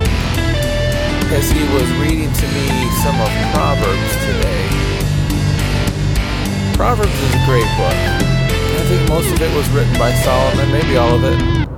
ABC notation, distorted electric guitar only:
X:1
M:4/4
L:1/8
Q:1/4=103
K:Ephr
V:1 name="Distorted electric guitar" clef=bass
[E,,B,,E,] [E,,B,,] [E,,B,,] [E,,B,,E,] [E,,B,,] [E,,B,,E,] [E,,B,,] [E,,B,,] | [A,,E,A,] [A,,E,] [A,,E,] [A,,E,A,] [A,,E,] [A,,E,A,] [A,,E,] [G,,D,G,] | [G,,D,G,] [G,,D,] [G,,D,] [G,,D,G,] [G,,D,] [G,,D,G,] [G,,D,] [G,,D,] | [F,,C,F,] [F,,C,] [F,,C,] [F,,C,F,] [F,,C,] [F,,C,F,] [F,,C,] [F,,C,] |
[E,,B,,E,] [E,,B,,] [E,,B,,] [E,,B,,E,] [E,,B,,] [E,,B,,E,] [E,,B,,] [E,,B,,] |]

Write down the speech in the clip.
as he was reading to me some of Proverbs today. Proverbs is a great book. I think most of it was written by Solomon, maybe all of it.